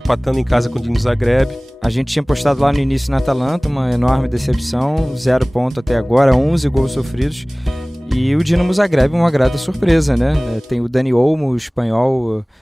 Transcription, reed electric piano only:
X:1
M:4/4
L:1/8
Q:"Swing 16ths" 1/4=67
K:B
V:1 name="Reed electric piano"
z [DFBd] z [DFBd] z [DFBd] z [DFBd] | z [DFBd] z [DFBd] z [DFBd] z [DFBd] | z [DFBd] z [DFBd] z [DFBd] z [DFBd] |]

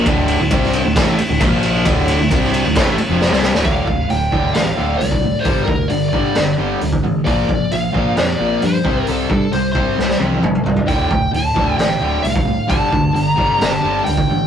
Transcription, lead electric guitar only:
X:1
M:4/4
L:1/8
Q:1/4=133
K:Dm
V:1 name="Lead electric guitar"
z8 | z8 | f2 g2 f2 d2 | c B d d2 z3 |
d2 f2 d2 c2 | A A c c2 z3 | g2 a2 g2 f2 | a2 b2 a2 g2 |]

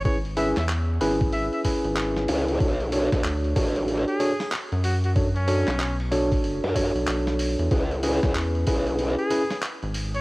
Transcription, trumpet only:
X:1
M:4/4
L:1/16
Q:"Swing 16ths" 1/4=94
K:C#phr
V:1 name="Trumpet"
c z e e z4 e e z6 | z8 z G3 z2 F F | z C4 z8 z3 | z8 z G3 z3 c |]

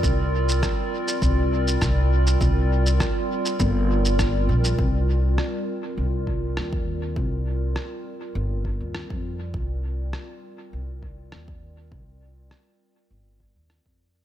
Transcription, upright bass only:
X:1
M:4/4
L:1/16
Q:"Swing 16ths" 1/4=101
K:Cm
V:1 name="Upright bass" clef=bass
C,,4 z4 C,,4 C,,4 | C,,4 z4 G,,,6 B,,,2 | C,,4 z4 C,,4 E,,4 | C,,4 z4 G,,,3 E,,2 F,,3 |
C,,4 z4 C,,4 E,,4 | C,,4 z4 G,,,3 E,,2 F,,3 |]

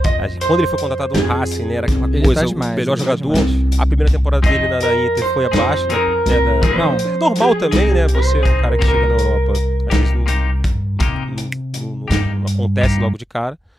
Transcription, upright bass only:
X:1
M:12/8
L:1/8
Q:3/8=55
K:Fdor
V:1 name="Upright bass" clef=bass
F,,3 F,,2 C,, F,3 C,,3 | F,,3 F,,2 C,, F,3 C,,3 | C,,3 C,,2 G,, C,3 G,,3 |]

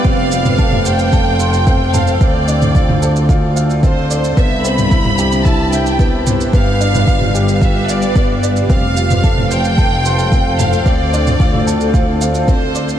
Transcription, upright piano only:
X:1
M:4/4
L:1/8
Q:1/4=111
K:Flyd
V:1 name="Upright piano"
C F A c A c' C a | C D F A F f C d | B, C E G E e B, c | B, D F G F f B, d |
C F A c A c' C a | C D F A F f C d |]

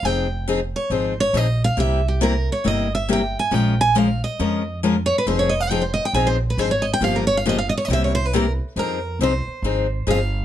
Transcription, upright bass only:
X:1
M:4/4
L:1/8
Q:"Swing" 1/4=138
K:Fm
V:1 name="Upright bass" clef=bass
F,,,4 A,,,2 B,,,2 | C,,4 G,,,4 | B,,,4 F,,4 | F,,,4 B,,,2 A,,,2 |
G,,,4 C,,4 | F,,2 C,, z A,,,2 G,,,2 |]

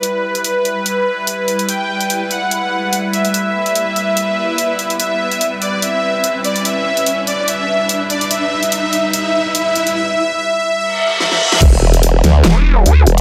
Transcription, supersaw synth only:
X:1
M:4/4
L:1/8
Q:"Swing 16ths" 1/4=145
K:Em
V:1 name="Supersaw synth"
B8 | g3 f4 e- | e8 | e3 d e3 d |
e3 d e3 d | e2 e2 e2 e2 | e e e e e e e e | z8 |]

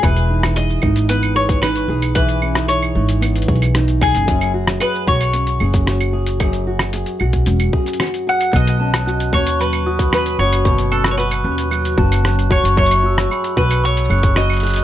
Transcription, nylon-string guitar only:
X:1
M:4/4
L:1/16
Q:1/4=113
K:Bmix
V:1 name="Nylon-string guitar"
[E,G]2 D2 G2 D2 B,2 G2 D2 G2 | [E,G]2 C D G2 D2 B,2 G2 D2 G2 | [F,,G]2 F2 G2 F2 C2 G2 F2 G2 | [F,,G]2 F2 G2 F2 C2 G2 F2 G2 |
B,,2 C2 F2 C2 F,2 F2 C2 F2 | B,,2 C2 F2 C2 F,2 F2 C2 F2 | F,,2 F2 G2 F2 F,2 G2 F2 G2 |]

